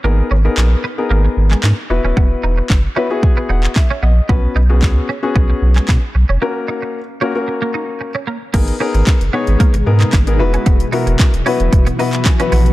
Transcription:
<<
  \new Staff \with { instrumentName = "Grand piano" } { \time 4/4 \key gis \minor \tempo 4 = 113 << { r1 | r4. b''8 gis''8 fis''8 e''8 dis''8 | r1 | r1 |
r1 | r2. gis''8 fis''8 | } \\ { <b dis' gis' ais'>8 r16 <b dis' gis' ais'>8. r16 <b dis' gis' ais'>4. r16 <b e' fis' b'>8~ | <b e' fis' b'>4 r8 <b e' fis' b'>16 <b e' fis' gis'>4. r8. | <b cis' fis' b'>8 r16 <b cis' fis' gis'>8. r16 <b cis' fis' gis'>4. r8. | <ais cis' fis' ais'>4 r8 <ais cis' fis' ais'>16 <ais cis' fis' ais'>4. r8. |
<b dis' gis' ais'>16 r16 <b dis' gis' ais'>8. r16 <b dis' gis' cis''>8. r16 <b dis' gis' ais'>8 r16 <b dis' gis' ais'>16 <b e' fis' b'>8~ | <b e' fis' b'>16 r16 <b e' fis' ais'>8. r16 <b e' fis' b'>8. r16 <b e' fis' b'>8 r16 <b e' fis' b'>8 r16 | } >> }
  \new Staff \with { instrumentName = "Ambient pad" } { \time 4/4 \key gis \minor << { r1 | r1 | r1 | r1 |
<gis dis' gis' ais'>2.~ <gis dis' gis' ais'>8 <e fis e' fis'>8~ | <e fis e' fis'>1 | } \\ { r1 | r1 | r1 | r1 |
b,1~ | b,1 | } >> }
  \new Staff \with { instrumentName = "Clean electric guitar" } { \time 4/4 \key gis \minor ais16 r16 cis'16 r8. b16 r16 ais16 r8 gis16 ais16 r8 cis'16 | b16 r16 dis'16 r8. cis'16 r8 b16 dis'16 r8 cis'16 b16 r16 | b16 r16 dis'16 r8. cis'16 r16 b16 r8 gis16 b16 r8 cis'16 | ais16 r16 dis'16 r8. cis'16 r8 ais16 dis'16 r8 cis'16 ais16 r16 |
ais16 r16 cis'16 r8. b16 r16 ais16 r8 gis16 ais16 r8 cis'16 | b16 r16 dis'16 r8. cis'16 r8 b16 dis'16 r8 cis'16 b16 r16 | }
  \new Staff \with { instrumentName = "Sub bass" } { \clef bass \time 4/4 \key gis \minor gis,,8 gis,,8 ais,,8 r8 gis,,8 gis,,8 gis,16 r16 e,,16 dis,,16 | e,,8 e,,8 fis,,8 r4 e,,8 r8 ais,,8 | b,,8 b,,8 cis,8 r8 b,,8 b,,8 b,16 r16 b,,16 eis,,16 | r1 |
gis,,8 r16 gis,,16 r16 fis,,16 r16 gis,,16 r16 gis,,16 gis,8 gis,,8 e,,8 | e,,8 r16 e,,16 r16 dis,,16 r16 e,,16 e,,8 r4 ais,,8 | }
  \new DrumStaff \with { instrumentName = "Drums" } \drummode { \time 4/4 r4 <hc sn>4 r8. hc16 <hc sn>4 | bd4 <hc bd sn>4 bd8. hc16 <hc bd sn>4 | bd4 <hc bd sn>4 bd8. hc16 <hc bd sn>4 | r4 r4 r4 r4 |
<cymc hh bd>16 hh8 hh16 <hc hh bd sn>16 hh8 hh16 <hh bd>16 hh8 <hc hh>16 <hc hh bd sn>16 hh8 hh16 | <hh bd>16 hh16 hho16 hh16 <hc hh bd sn>16 hh16 hho16 hh16 <hh bd>16 hh16 hho16 <hc hh>16 <hc hh bd sn>16 hh16 hho16 hh16 | }
>>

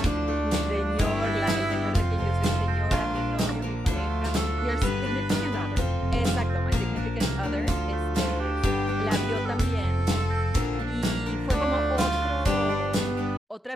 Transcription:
<<
  \new Staff \with { instrumentName = "Tenor saxophone" } { \time 4/4 \key d \minor \tempo 4 = 126 d'2 e'2 | f'2 f'4. r8 | f'4 a'4 b'4 b'4 | f'2 r2 |
f'4 f'8 g'4. b'8. a'16 | a'2.~ a'8 r8 | d'4 f'4 d'4 b4 | }
  \new Staff \with { instrumentName = "Steel-string acoustic guitar" } { \time 4/4 \key d \minor <d f d' f' a'>8 <d' f' a'>8 <f d' f' a'>4 <g, d g b d' g'>8 <g b d' g'>4 <g b d' g'>8 | <f c' f' a'>8 <c' f' a'>8 <f c' f' a'>4 <bes, d f bes d' bes'>8 <f bes d' bes'>4 <f bes d' bes'>8 | <d f d' f' a'>4 <f d' f' a'>4 <g, d g b d' b'>8 <g b d' b'>4 <g b d' b'>8 | <f c' f' a'>4 <f c' f' a'>4 <bes, d f bes d' bes'>8 <f bes d' bes'>4 <f bes d' bes'>8 |
<d f d' f' a'>4 <f d' f' a'>4 <g, d g b d' g'>8 <g b d' g'>4 <g b d' g'>8 | <f c' f' a'>4 <f c' f' a'>4 <bes, d f bes d' bes'>8 <f bes d'>4 <f bes d' bes'>8 | <d f d' f' a'>4 <f d' f' a'>4 <g, d g b d' g'>8 <g b d' g'>4 <g b d' g'>8 | }
  \new Staff \with { instrumentName = "Clean electric guitar" } { \clef bass \time 4/4 \key d \minor d8 a8 d8 d'8 g,8 d'8 b8 g8 | f,8 c8 f8 c'8 bes,8 d'8 bes8 d8 | d8 a8 d8 d'8 g,8 d'8 b8 g8 | f,8 c8 f8 c'8 bes,8 d'8 bes8 d8 |
d8 a8 d8 d'8 g,8 d'8 b8 g8 | f,8 c8 f8 c'8 bes,8 d'8 bes8 d8 | d8 a8 d8 d'8 g,8 d'8 b8 g8 | }
  \new Staff \with { instrumentName = "Fingered electric bass" } { \clef bass \time 4/4 \key d \minor d,2 g,,2 | f,,8 f,,4. bes,,2 | d,2 g,,2 | f,,8 f,,4. bes,,8 bes,,8 c,8 d,8 |
d,2 g,,2 | f,,8 f,,4. bes,,2 | d,2 g,,2 | }
  \new DrumStaff \with { instrumentName = "Drums" } \drummode { \time 4/4 <hh bd>4 <hh sn>4 <hh bd>4 <hh sn>4 | <hh bd>4 <hh sn>4 <hh bd>4 <hh sn>4 | <hh bd>8. sn16 <hh sn>4 <hh bd>4 <hh sn>4 | <hh bd>8. bd16 <hh sn>4 <hh bd>4 <hh sn>4 |
<hh bd>4 <hh sn>4 <hh bd>4 <hh sn>4 | <hh bd>4 <hh sn>4 <hh bd>4 <hh sn>4 | <hh bd>4 <hh sn>16 sn8. <hh bd>4 <hh sn>4 | }
>>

